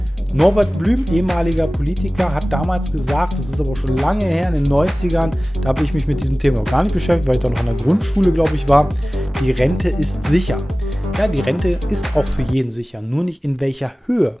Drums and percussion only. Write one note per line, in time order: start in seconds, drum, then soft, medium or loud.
0.07 closed hi-hat medium
0.17 open hi-hat loud
0.17 shaker medium
0.29 closed hi-hat medium
0.40 kick loud
0.40 snare loud
0.40 clap loud
0.40 shaker medium
0.51 closed hi-hat medium
0.62 snare soft
0.62 open hi-hat loud
0.62 shaker medium
0.74 closed hi-hat medium
0.85 kick loud
0.85 closed hi-hat medium
0.85 shaker medium
0.96 snare soft
0.96 closed hi-hat medium
1.07 open hi-hat loud
1.07 shaker medium
1.19 closed hi-hat medium
1.29 kick loud
1.29 snare loud
1.29 clap loud
1.29 closed hi-hat medium
1.29 shaker medium
1.41 closed hi-hat medium
1.51 snare soft
1.51 open hi-hat loud
1.51 shaker medium
1.57 closed hi-hat medium
1.63 closed hi-hat medium
1.74 kick loud
1.74 closed hi-hat medium
1.74 shaker medium
1.86 closed hi-hat medium
1.86 closed hi-hat soft
1.96 open hi-hat loud
1.96 shaker medium
2.08 closed hi-hat medium
2.19 kick loud
2.19 snare loud
2.19 clap loud
2.19 closed hi-hat soft
2.19 shaker medium
2.30 open hi-hat medium
2.41 open hi-hat loud
2.41 shaker medium
2.53 closed hi-hat medium
2.63 kick loud
2.63 closed hi-hat medium
2.63 shaker medium
2.75 closed hi-hat medium
2.86 open hi-hat loud
2.86 shaker medium
2.98 closed hi-hat medium
3.08 kick loud
3.08 snare loud
3.08 clap loud
3.08 closed hi-hat medium
3.08 shaker medium
3.20 snare soft
3.20 closed hi-hat medium
3.31 open hi-hat loud
3.31 shaker medium
3.37 closed hi-hat medium
3.42 closed hi-hat medium
3.53 kick loud
3.53 closed hi-hat medium
3.53 shaker medium
3.65 closed hi-hat medium
3.76 open hi-hat loud
3.76 shaker medium
3.87 closed hi-hat medium
3.98 kick loud
3.98 snare loud
3.98 clap loud
3.98 shaker medium
4.10 closed hi-hat medium
4.20 snare soft
4.20 open hi-hat loud
4.20 shaker medium
4.32 closed hi-hat medium
4.42 kick loud
4.42 closed hi-hat medium
4.42 shaker medium
4.54 snare soft
4.54 closed hi-hat medium
4.65 open hi-hat loud
4.65 shaker medium
4.77 closed hi-hat medium
4.87 kick loud
4.87 snare loud
4.87 clap loud
4.87 closed hi-hat medium
4.87 shaker medium
4.99 closed hi-hat medium
5.10 snare soft
5.10 open hi-hat loud
5.10 shaker medium
5.16 closed hi-hat medium
5.21 closed hi-hat medium
5.32 kick loud
5.32 closed hi-hat medium
5.32 shaker medium
5.44 closed hi-hat soft
5.44 closed hi-hat medium
5.54 open hi-hat loud
5.54 shaker medium
5.66 closed hi-hat medium
5.76 kick loud
5.76 snare loud
5.76 clap loud
5.76 closed hi-hat soft
5.76 shaker medium
5.89 open hi-hat medium
5.99 open hi-hat loud
5.99 shaker medium
6.11 closed hi-hat medium
6.21 kick loud
6.21 closed hi-hat medium
6.21 shaker medium
6.33 closed hi-hat medium
6.44 open hi-hat loud
6.44 shaker medium
6.56 closed hi-hat medium
6.67 kick loud
6.67 snare loud
6.67 clap loud
6.67 closed hi-hat medium
6.67 shaker medium
6.78 snare soft
6.78 closed hi-hat medium
6.89 open hi-hat loud
6.89 shaker medium
6.95 closed hi-hat medium
7.01 closed hi-hat soft
7.11 kick loud
7.11 closed hi-hat medium
7.11 shaker medium
7.23 closed hi-hat medium
7.33 open hi-hat loud
7.33 shaker medium
7.45 closed hi-hat medium
7.56 kick loud
7.56 snare loud
7.56 clap loud
7.56 shaker medium
7.68 closed hi-hat soft
7.78 snare soft
7.78 open hi-hat loud
7.78 shaker medium
7.90 closed hi-hat medium
8.00 kick loud
8.00 closed hi-hat medium
8.00 shaker medium
8.12 snare soft
8.12 closed hi-hat medium
8.23 open hi-hat loud
8.23 shaker medium
8.35 closed hi-hat medium
8.46 kick loud
8.46 snare loud
8.46 clap loud
8.46 closed hi-hat medium
8.46 shaker medium
8.57 closed hi-hat soft
8.68 snare soft
8.68 open hi-hat loud
8.68 shaker medium
8.74 closed hi-hat medium
8.80 closed hi-hat soft
8.91 kick loud
8.91 closed hi-hat medium
8.91 shaker medium
9.02 closed hi-hat soft
9.13 open hi-hat loud
9.13 shaker medium
9.25 closed hi-hat soft
9.35 kick loud
9.35 snare loud
9.35 clap loud
9.35 closed hi-hat soft
9.35 shaker medium
9.47 open hi-hat medium
9.57 open hi-hat loud
9.57 shaker medium
9.69 closed hi-hat medium
9.80 kick loud
9.80 closed hi-hat medium
9.80 shaker medium
9.92 closed hi-hat medium
10.02 open hi-hat loud
10.02 shaker medium
10.14 closed hi-hat soft
10.25 kick loud
10.25 snare loud
10.25 clap loud
10.25 closed hi-hat medium
10.25 shaker medium
10.36 snare soft
10.36 closed hi-hat soft
10.47 open hi-hat loud
10.47 shaker medium
10.53 closed hi-hat medium
10.59 closed hi-hat soft
10.70 kick loud
10.70 closed hi-hat medium
10.70 shaker medium
10.81 closed hi-hat medium
10.91 open hi-hat loud
10.91 shaker medium
11.04 closed hi-hat soft
11.14 kick loud
11.14 snare loud
11.14 clap loud
11.14 shaker medium
11.26 closed hi-hat soft
11.37 snare soft
11.37 open hi-hat medium
11.37 shaker medium
11.48 closed hi-hat medium
11.59 kick loud
11.59 closed hi-hat medium
11.59 shaker medium
11.70 snare soft
11.70 closed hi-hat soft
11.81 open hi-hat loud
11.81 shaker medium
11.93 closed hi-hat medium
12.04 kick loud
12.04 snare loud
12.04 clap loud
12.04 closed hi-hat medium
12.04 shaker medium
12.16 closed hi-hat medium
12.26 snare soft
12.26 open hi-hat loud
12.26 shaker medium
12.32 closed hi-hat medium
12.38 closed hi-hat medium
12.49 kick loud
12.49 closed hi-hat medium
12.49 shaker medium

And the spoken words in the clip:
Norbert Blüm, ehemaliger Politiker, hat damals gesagt, das ist aber schon lange her, in den 90ern, da habe ich mich mit diesem Thema noch gar nicht beschäftigt, weil ich da noch in der Grundschule, glaube ich, war, die Rente ist sicher. Ja, die Rente ist auch für jeden sicher, nur nicht in welcher Höhe.